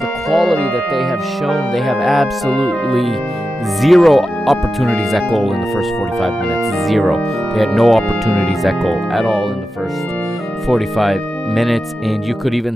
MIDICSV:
0, 0, Header, 1, 5, 480
1, 0, Start_track
1, 0, Tempo, 616016
1, 432, Time_signature, 4, 2, 24, 8
1, 4761, Tempo, 609137
1, 7641, Tempo, 628931
1, 9808, End_track
2, 0, Start_track
2, 0, Title_t, "Trumpet"
2, 0, Program_c, 0, 56
2, 0, Note_on_c, 0, 77, 83
2, 907, Note_off_c, 0, 77, 0
2, 911, Note_on_c, 0, 75, 79
2, 1019, Note_off_c, 0, 75, 0
2, 1160, Note_on_c, 0, 79, 84
2, 1393, Note_off_c, 0, 79, 0
2, 1397, Note_on_c, 0, 80, 85
2, 1869, Note_off_c, 0, 80, 0
2, 1879, Note_on_c, 0, 77, 77
2, 2120, Note_on_c, 0, 75, 74
2, 2132, Note_off_c, 0, 77, 0
2, 2351, Note_off_c, 0, 75, 0
2, 2356, Note_on_c, 0, 72, 78
2, 2812, Note_off_c, 0, 72, 0
2, 2844, Note_on_c, 0, 75, 76
2, 3325, Note_on_c, 0, 80, 78
2, 3337, Note_off_c, 0, 75, 0
2, 3793, Note_off_c, 0, 80, 0
2, 3798, Note_on_c, 0, 77, 83
2, 4036, Note_off_c, 0, 77, 0
2, 4043, Note_on_c, 0, 80, 82
2, 4152, Note_off_c, 0, 80, 0
2, 4283, Note_on_c, 0, 82, 77
2, 4752, Note_off_c, 0, 82, 0
2, 4766, Note_on_c, 0, 79, 75
2, 5000, Note_on_c, 0, 77, 77
2, 5012, Note_off_c, 0, 79, 0
2, 5235, Note_off_c, 0, 77, 0
2, 5240, Note_on_c, 0, 75, 79
2, 5349, Note_off_c, 0, 75, 0
2, 5483, Note_on_c, 0, 75, 80
2, 6187, Note_off_c, 0, 75, 0
2, 6201, Note_on_c, 0, 77, 83
2, 6683, Note_on_c, 0, 75, 72
2, 6695, Note_off_c, 0, 77, 0
2, 7152, Note_off_c, 0, 75, 0
2, 7157, Note_on_c, 0, 74, 72
2, 7464, Note_off_c, 0, 74, 0
2, 7647, Note_on_c, 0, 77, 73
2, 8122, Note_on_c, 0, 75, 67
2, 8133, Note_off_c, 0, 77, 0
2, 9802, Note_off_c, 0, 75, 0
2, 9808, End_track
3, 0, Start_track
3, 0, Title_t, "Flugelhorn"
3, 0, Program_c, 1, 56
3, 0, Note_on_c, 1, 70, 95
3, 203, Note_on_c, 1, 73, 97
3, 214, Note_off_c, 1, 70, 0
3, 436, Note_off_c, 1, 73, 0
3, 440, Note_on_c, 1, 75, 108
3, 1141, Note_off_c, 1, 75, 0
3, 1150, Note_on_c, 1, 70, 94
3, 1259, Note_off_c, 1, 70, 0
3, 1394, Note_on_c, 1, 72, 99
3, 1868, Note_off_c, 1, 72, 0
3, 1877, Note_on_c, 1, 72, 99
3, 2350, Note_off_c, 1, 72, 0
3, 2361, Note_on_c, 1, 67, 72
3, 3294, Note_off_c, 1, 67, 0
3, 3333, Note_on_c, 1, 68, 76
3, 4269, Note_off_c, 1, 68, 0
3, 4288, Note_on_c, 1, 67, 68
3, 4395, Note_off_c, 1, 67, 0
3, 4533, Note_on_c, 1, 65, 76
3, 5249, Note_on_c, 1, 67, 77
3, 5260, Note_off_c, 1, 65, 0
3, 5723, Note_off_c, 1, 67, 0
3, 5727, Note_on_c, 1, 70, 77
3, 6193, Note_off_c, 1, 70, 0
3, 6201, Note_on_c, 1, 68, 91
3, 6668, Note_off_c, 1, 68, 0
3, 6676, Note_on_c, 1, 68, 88
3, 7156, Note_on_c, 1, 74, 78
3, 7167, Note_off_c, 1, 68, 0
3, 7470, Note_off_c, 1, 74, 0
3, 7639, Note_on_c, 1, 70, 74
3, 7862, Note_off_c, 1, 70, 0
3, 7878, Note_on_c, 1, 74, 67
3, 8114, Note_off_c, 1, 74, 0
3, 8119, Note_on_c, 1, 75, 68
3, 9770, Note_off_c, 1, 75, 0
3, 9808, End_track
4, 0, Start_track
4, 0, Title_t, "Trombone"
4, 0, Program_c, 2, 57
4, 196, Note_on_c, 2, 56, 79
4, 428, Note_off_c, 2, 56, 0
4, 435, Note_on_c, 2, 55, 84
4, 541, Note_off_c, 2, 55, 0
4, 673, Note_on_c, 2, 53, 77
4, 907, Note_off_c, 2, 53, 0
4, 911, Note_on_c, 2, 55, 88
4, 1384, Note_off_c, 2, 55, 0
4, 1391, Note_on_c, 2, 56, 75
4, 1866, Note_off_c, 2, 56, 0
4, 1875, Note_on_c, 2, 56, 80
4, 1984, Note_off_c, 2, 56, 0
4, 2111, Note_on_c, 2, 55, 66
4, 2348, Note_off_c, 2, 55, 0
4, 2353, Note_on_c, 2, 51, 68
4, 2844, Note_on_c, 2, 55, 71
4, 2856, Note_off_c, 2, 51, 0
4, 3325, Note_on_c, 2, 56, 69
4, 3337, Note_off_c, 2, 55, 0
4, 4283, Note_on_c, 2, 58, 80
4, 4294, Note_off_c, 2, 56, 0
4, 5238, Note_off_c, 2, 58, 0
4, 5243, Note_on_c, 2, 55, 78
4, 5716, Note_off_c, 2, 55, 0
4, 5729, Note_on_c, 2, 55, 79
4, 6194, Note_off_c, 2, 55, 0
4, 6202, Note_on_c, 2, 53, 78
4, 7140, Note_off_c, 2, 53, 0
4, 7160, Note_on_c, 2, 55, 70
4, 7465, Note_off_c, 2, 55, 0
4, 7641, Note_on_c, 2, 53, 67
4, 8124, Note_on_c, 2, 55, 62
4, 8135, Note_off_c, 2, 53, 0
4, 8356, Note_off_c, 2, 55, 0
4, 8361, Note_on_c, 2, 56, 57
4, 8597, Note_off_c, 2, 56, 0
4, 8604, Note_on_c, 2, 55, 60
4, 8712, Note_off_c, 2, 55, 0
4, 8841, Note_on_c, 2, 60, 60
4, 9080, Note_on_c, 2, 58, 62
4, 9092, Note_off_c, 2, 60, 0
4, 9316, Note_off_c, 2, 58, 0
4, 9321, Note_on_c, 2, 56, 58
4, 9555, Note_off_c, 2, 56, 0
4, 9559, Note_on_c, 2, 55, 61
4, 9668, Note_off_c, 2, 55, 0
4, 9808, End_track
5, 0, Start_track
5, 0, Title_t, "Bass trombone"
5, 0, Program_c, 3, 57
5, 2360, Note_on_c, 3, 48, 72
5, 2585, Note_off_c, 3, 48, 0
5, 2598, Note_on_c, 3, 44, 62
5, 2708, Note_off_c, 3, 44, 0
5, 2838, Note_on_c, 3, 43, 65
5, 3078, Note_off_c, 3, 43, 0
5, 3083, Note_on_c, 3, 43, 61
5, 3318, Note_off_c, 3, 43, 0
5, 3322, Note_on_c, 3, 41, 66
5, 3552, Note_off_c, 3, 41, 0
5, 3556, Note_on_c, 3, 44, 66
5, 3794, Note_off_c, 3, 44, 0
5, 3803, Note_on_c, 3, 46, 66
5, 4034, Note_off_c, 3, 46, 0
5, 4039, Note_on_c, 3, 48, 68
5, 4277, Note_off_c, 3, 48, 0
5, 4282, Note_on_c, 3, 46, 86
5, 4752, Note_off_c, 3, 46, 0
5, 4762, Note_on_c, 3, 46, 87
5, 5234, Note_off_c, 3, 46, 0
5, 5246, Note_on_c, 3, 51, 89
5, 5726, Note_on_c, 3, 46, 83
5, 5737, Note_off_c, 3, 51, 0
5, 5962, Note_off_c, 3, 46, 0
5, 5967, Note_on_c, 3, 49, 79
5, 6073, Note_off_c, 3, 49, 0
5, 6206, Note_on_c, 3, 44, 81
5, 6436, Note_off_c, 3, 44, 0
5, 6443, Note_on_c, 3, 48, 71
5, 6675, Note_off_c, 3, 48, 0
5, 6683, Note_on_c, 3, 48, 69
5, 6922, Note_on_c, 3, 44, 66
5, 6934, Note_off_c, 3, 48, 0
5, 7152, Note_off_c, 3, 44, 0
5, 7157, Note_on_c, 3, 46, 69
5, 7266, Note_off_c, 3, 46, 0
5, 7401, Note_on_c, 3, 48, 66
5, 7510, Note_off_c, 3, 48, 0
5, 7646, Note_on_c, 3, 50, 66
5, 7881, Note_on_c, 3, 46, 62
5, 7892, Note_off_c, 3, 50, 0
5, 8114, Note_off_c, 3, 46, 0
5, 8118, Note_on_c, 3, 51, 64
5, 9770, Note_off_c, 3, 51, 0
5, 9808, End_track
0, 0, End_of_file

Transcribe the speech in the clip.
the quality that they have shown, they have absolutely zero opportunities at goal in the first 45 minutes. Zero. They had no opportunities at goal at all in the first 45 minutes. And you could even